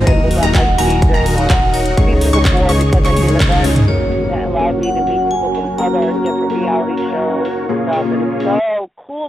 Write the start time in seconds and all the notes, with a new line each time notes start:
0.06 D#1 F#3 A#3 D#4 F#4 A#4 D#5 A#5, kick, closed hi-hat
0.31 open hi-hat
0.42 D#1 F#3 A#3 D#4 F#4 A#4 A#5, closed hi-hat
0.55 F#5, kick, clap, closed hi-hat
0.77 D#1 F#3 A#3 D#4 F#4 A#4 G#5 A#5, open hi-hat
0.90 closed hi-hat
1.02 kick, closed hi-hat
1.14 D#1 D#4 F#4 A#4 A#5
1.26 open hi-hat
1.38 closed hi-hat
1.50 D#1 D#4 F#4 A#4 F#5 A#5, kick, clap, closed hi-hat
1.74 C#5, open hi-hat
1.86 closed hi-hat
1.97 C#2 G#3 C#4 D#4 G#4 C#5 C#6, kick, closed hi-hat
2.21 open hi-hat
2.33 C#2 G#3 C#4 D#4 G#4 C#5 C#6, closed hi-hat
2.45 kick, clap, closed hi-hat
2.57 closed hi-hat
2.68 C#2 G#3 C#4 D#4 G#4 C#5 C#6, open hi-hat
2.81 closed hi-hat
2.93 kick, closed hi-hat
3.05 C#2 D#4 G#4 C#5 C#6, clap, open hi-hat
3.17 open hi-hat, high tom
3.28 G#3 C#4 D#4 A#4, closed hi-hat
3.40 C#2 D#4 G#4 C#5 C#6, kick, clap, closed hi-hat, mid tom
3.52 closed hi-hat, mid tom
3.64 G#3 C#4 D#4 G#4, open hi-hat
3.76 closed hi-hat, mid tom
3.87 F#3 A#3 C#4 F#4 A#4 C#5 F#5, impact
4.12 open hi-hat
4.23 A#3 C#4 F#4 A#4
4.58 A#3 C#4 F#4 A#4, open hi-hat
4.83 F#5
5.07 open hi-hat
5.31 G#5
5.55 open hi-hat
5.78 A#3 C#4 F#4 A#4 F5 A#5
6.02 open hi-hat
6.14 A#3 C#4 F#4 A#4
6.26 A#5
6.49 A#3 C#4 F#4 A#4, open hi-hat
6.97 open hi-hat
7.45 open hi-hat
7.68 C#3 A#3 C#4 F4 G#4 C#5
7.93 open hi-hat
8.04 A#3 C#4 F4 G#4
8.39 A#3 C#4 F4 G#4, open hi-hat